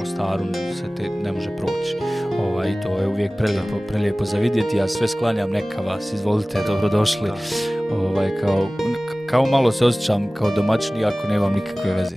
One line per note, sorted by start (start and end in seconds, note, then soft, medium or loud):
0.00 2.64 F3 medium
0.00 0.70 F4 medium
0.00 0.38 G4 medium
0.06 0.37 C4 soft
0.38 0.54 A#3 soft
0.54 0.70 C4 soft
0.70 1.65 C#3 medium
1.03 1.67 G#4 soft
1.35 2.31 D#4 soft
1.66 1.99 C#3 medium
1.66 2.00 A#4 loud
2.00 2.32 C3 medium
2.00 2.65 G#4 medium
2.31 2.64 A#2 medium
2.31 2.63 F4 medium
2.63 4.58 G#2 medium
2.63 4.29 D#4 medium
2.98 3.30 C4 soft
3.30 3.47 A#3 soft
3.47 4.62 C4 soft
3.63 4.58 G#3 medium
3.97 4.27 G#4 soft
4.28 4.59 D#4 soft
4.28 4.60 G#4 medium
4.60 6.53 D#3 medium
4.60 4.94 A#4 medium
4.95 5.59 A#4 medium
5.60 7.55 A#3 medium
5.60 6.55 C5 medium
5.94 6.90 D4 soft
6.55 8.47 D#3 medium
6.55 7.51 D5 loud
6.91 8.15 F4 soft
7.52 8.59 A#3 medium
7.52 8.46 A#4 medium
7.89 8.48 D4 soft
8.15 8.49 G#4 medium
8.48 8.56 A#4 loud
8.52 10.42 D#3 medium
8.56 8.60 C5 medium
8.61 8.78 A#4 medium
8.79 9.45 A#4 loud
9.45 10.42 G3 medium
9.45 10.44 C5 loud
9.82 11.45 A#3 soft
10.44 12.09 D#3 medium
10.44 11.09 D5 loud
10.79 12.09 G4 soft
11.10 11.76 D5 medium
11.45 12.09 A#3 medium
11.77 12.09 D#5 loud